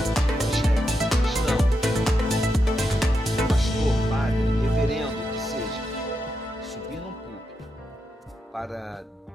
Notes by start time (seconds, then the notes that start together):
Already playing: E3 A3 C4 E4 A4 B4 E5 G5 B5
0.05 A1, closed hi-hat, shaker
0.16 D3 D4 D5, kick, clap, closed hi-hat, shaker
0.29 A3 C4 A4 B4, cross-stick, closed hi-hat
0.40 A1, cross-stick, open hi-hat, ride, shaker
0.53 A1 A4, closed hi-hat, shaker
0.64 A4, kick, closed hi-hat, shaker
0.77 A3 C4 D5, closed hi-hat
0.88 A1 A5, open hi-hat, ride, shaker
1.00 A1 E5, closed hi-hat, shaker
1.12 B2 A3 B3 A4, kick, clap, closed hi-hat, shaker
1.24 A4, closed hi-hat
1.36 A1 C5, open hi-hat, ride, shaker
1.48 A1 A3 C4 B4, closed hi-hat, shaker
1.59 D5, kick, closed hi-hat, shaker
1.72 A4, closed hi-hat
1.83 A1 A2 A3 C4 B4, open hi-hat, ride, shaker
1.96 A1 A4, closed hi-hat, shaker
2.07 A4, kick, clap, closed hi-hat, shaker
2.19 A3 C4 B4, cross-stick, closed hi-hat
2.31 A1 A5, open hi-hat, ride, shaker
2.43 A1 E5, closed hi-hat, shaker
2.55 kick, closed hi-hat, shaker
2.67 A3 C4 A4 D5, closed hi-hat
2.78 G1 A2 A3 C5, open hi-hat, ride, shaker
2.91 G1, clap, closed hi-hat, shaker
3.02 A3 C4 A4 D5, kick, clap, closed hi-hat, shaker
3.15 A4, closed hi-hat
3.26 A1, open hi-hat, ride, shaker
3.38 A1 A3 C4 A4 B4, closed hi-hat, shaker
3.50 A1 A3 C4 A4 B4 E5, kick, crash, impact